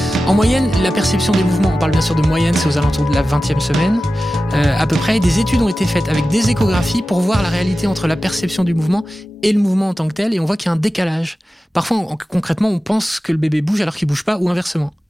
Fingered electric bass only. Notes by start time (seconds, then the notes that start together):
0.13 E1
0.43 F#1
1.03 E1
1.33 A1
1.63 G#1
1.93 A1
2.40 A1
2.53 E2
2.83 D2
3.13 C#2
3.43 B1
4.03 G#1
4.33 A1
4.64 A1
4.94 A1
5.23 B1
5.83 A1
6.44 G#1
6.74 A1
7.34 A1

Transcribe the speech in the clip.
En moyenne, la perception des mouvements, on parle bien sûr de moyenne, c'est aux alentours de la 20e semaine euh, à peu près. Des études ont été faites avec des échographies pour voir la réalité entre la perception du mouvement et le mouvement en tant que tel, et on voit qu'il y a un décalage. Parfois, concrètement, on pense que le bébé bouge alors qu'il bouge pas, ou inversement.